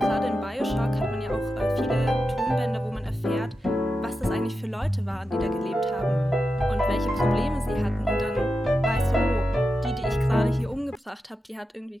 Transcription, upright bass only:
0.01 0.10 C#2 medium
0.11 0.56 E2 medium
0.59 muted upright bass stroke soft
0.69 0.97 C2 medium
0.99 1.27 G#1 medium
1.29 1.56 A1 medium
1.59 1.86 G#1 medium
1.89 2.33 E1 medium
2.36 muted upright bass stroke soft
2.47 2.91 E1 medium
2.95 3.05 G#1 medium
3.06 3.50 A1 medium
3.53 muted upright bass stroke soft
3.64 4.20 D2 medium
4.23 4.79 A2 medium
4.82 5.10 G2 medium
5.11 5.39 F2 medium
5.40 5.97 D2 medium
5.99 6.55 C2 medium
6.58 7.15 G1 medium
7.17 7.73 E1 medium
7.75 8.20 G#1 medium
8.24 muted upright bass stroke soft
8.35 8.63 A1 medium
8.64 8.92 F1 medium
8.94 9.50 F#1 medium
9.53 9.90 B1 medium
9.93 10.02 D2 medium
10.02 10.11 B1 medium
10.12 10.56 C2 medium
10.60 10.70 E2 medium
10.71 10.95 F2 medium

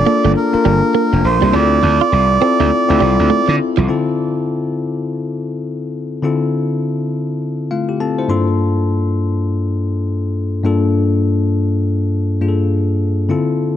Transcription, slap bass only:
0.25 0.34 G1 medium
0.54 muted slap bass stroke medium
0.65 0.81 G1 loud
1.13 1.22 F1 medium
1.24 1.40 A#1 loud
1.42 1.52 C2 medium
1.54 1.78 D2 loud
1.83 1.98 D2 loud
2.12 2.37 C2 medium
2.60 2.69 D2 medium
2.90 2.99 D2 medium
3.01 3.16 C2 medium
3.19 3.29 D2 medium
3.49 3.58 D3 loud
3.78 3.87 C2 loud

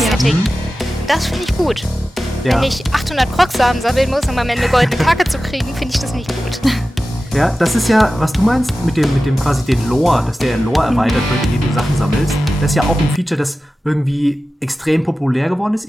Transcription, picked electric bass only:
0.11 0.33 D1 medium
0.46 0.68 D1 medium
0.80 1.02 D1 medium
1.14 1.36 D1 medium
1.49 1.70 D1 medium
1.83 2.05 D1 medium
2.17 2.39 D1 medium
2.52 2.73 D1 medium
2.86 3.08 D1 medium
3.20 3.42 D1 medium
3.54 3.76 D1 medium
3.89 4.11 D1 loud
4.23 4.45 D1 medium
4.57 4.79 D1 medium
4.91 5.13 D1 medium
5.26 5.48 D1 medium
5.60 5.82 A#1 medium
5.95 6.17 A#1 medium
6.28 6.50 A#1 medium
6.63 6.85 A#1 medium
6.97 7.19 A#1 medium
7.32 7.54 A#1 medium
7.66 7.88 A#1 loud
8.00 8.22 A#1 medium
8.35 8.57 A#1 medium
8.69 8.91 A#1 medium
9.03 9.25 A#1 medium
9.38 9.59 A#1 medium
9.72 9.94 A#1 loud
10.05 10.28 A#1 medium
10.40 10.62 A#1 medium
10.75 10.97 A#1 medium
11.10 11.32 G1 medium
11.44 11.66 G1 medium
11.78 12.00 G1 medium
12.12 12.34 G1 loud
12.47 12.69 G1 medium
12.81 13.03 G1 medium

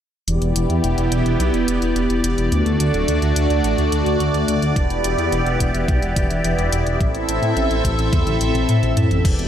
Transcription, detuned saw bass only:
0.28 0.38 E1 medium
0.42 0.52 E1 medium
0.56 0.66 E1 medium
0.70 0.80 E2 medium
0.84 0.94 E1 medium
0.98 1.08 E1 medium
1.12 1.22 E1 medium
1.26 1.36 E1 medium
1.40 1.50 B1 loud
1.54 1.64 E1 medium
1.68 1.78 E1 medium
1.82 1.92 E1 medium
1.96 2.06 E1 loud
2.10 2.21 E1 medium
2.24 2.35 E1 medium
2.38 2.49 E1 medium
2.52 2.62 D2 medium
2.66 2.77 D2 medium
2.80 2.91 D2 medium
2.94 3.05 D1 medium
3.08 3.19 D2 loud
3.22 3.33 D2 medium
3.36 3.47 D2 medium
3.50 3.61 D2 medium
3.64 3.75 A1 loud
3.78 3.89 D2 medium
3.92 4.03 D2 medium
4.06 4.17 D2 medium
4.20 4.31 D2 loud
4.34 4.45 D2 medium
4.48 4.59 D2 medium
4.62 4.73 D2 medium
4.76 4.87 E1 medium
4.90 5.01 E1 medium
5.04 5.15 E1 medium
5.18 5.29 E2 medium
5.32 5.43 E1 loud
5.46 5.57 E1 medium
5.60 5.71 E1 medium
5.74 5.85 E1 medium
5.88 5.99 B1 loud
6.02 6.13 E1 medium
6.16 6.27 E1 medium
6.30 6.41 E1 medium
6.44 6.55 E1 loud
6.58 6.69 E1 medium
6.72 6.83 E1 medium
6.86 6.97 E1 medium
7.01 7.11 A1 loud
7.14 7.25 A1 medium
7.28 7.39 A1 medium
7.42 7.53 A2 medium
7.57 7.67 A1 loud
7.71 7.81 A1 medium
7.85 7.95 A1 medium
7.99 8.09 A1 medium
8.13 8.23 E2 loud
8.27 8.37 A1 medium
8.41 8.51 A1 medium
8.55 8.65 A1 medium
8.69 8.79 A2 loud
8.83 8.93 A1 medium
8.97 9.07 A2 medium
9.11 9.21 A1 medium
9.25 9.35 E1 loud
9.39 9.48 E1 medium

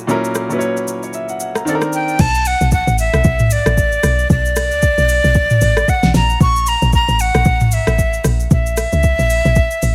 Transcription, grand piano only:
0.00 0.07 A#2 medium
0.00 0.08 F#3 medium
0.00 0.09 C#4 medium
0.00 0.10 E4 medium
0.00 1.69 F#4 loud
0.00 0.11 A#4 medium
0.07 0.41 A#2 loud
0.07 0.41 F#3 loud
0.07 0.41 C#4 loud
0.07 0.42 E4 loud
0.07 0.42 A#4 loud
0.49 0.90 A#2 medium
0.49 0.91 F#3 medium
0.49 0.91 C#4 medium
0.49 0.91 E4 medium
0.49 0.57 B4 medium
0.59 0.92 C#5 medium
1.03 1.14 C#5 medium
1.14 1.29 E5 medium
1.30 1.39 F#5 medium
1.41 1.55 F#5 medium
1.56 1.81 A#5 medium
1.65 2.10 D#3 medium
1.65 2.10 C4 medium
1.65 2.11 D4 medium
1.65 1.75 A4 medium
1.75 2.15 A#4 loud

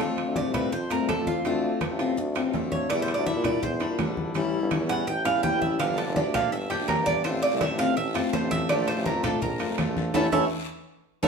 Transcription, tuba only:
0.00 0.26 F2 medium
0.27 0.45 D2 medium
0.45 0.71 C2 medium
0.73 0.98 F2 medium
0.99 1.17 C2 medium
1.18 1.44 F2 medium
1.45 1.71 D2 loud
1.91 2.16 A1 medium
2.18 2.44 D2 medium
2.45 2.62 A1 medium
2.63 2.89 D2 medium
2.90 3.16 E2 medium
3.17 3.35 D2 loud
3.36 3.61 A#2 medium
3.63 3.89 E2 medium
3.90 4.07 A#2 medium
4.08 4.34 A#1 medium
4.35 4.61 A1 medium
4.62 4.80 G1 loud
4.81 5.06 E2 medium
5.08 5.34 A1 medium
5.35 5.52 E2 medium
5.54 5.79 A1 medium
5.81 6.06 G1 loud
6.07 6.24 F1 loud
6.25 6.51 D2 medium
6.53 6.78 G1 medium
6.80 6.97 D2 medium
6.98 7.24 G1 medium
7.25 7.51 A1 medium
7.52 7.69 C2 loud
7.70 7.96 A1 medium
7.98 8.23 A1 medium
8.43 8.69 A1 medium
8.70 8.96 A#1 loud
8.97 9.14 A1 loud
9.15 9.41 F2 loud
9.42 9.68 A#1 medium
9.69 9.86 F2 medium
9.87 10.13 A#1 medium
10.15 10.28 A1 loud
10.33 10.46 A1 loud
11.23 11.27 A1 loud

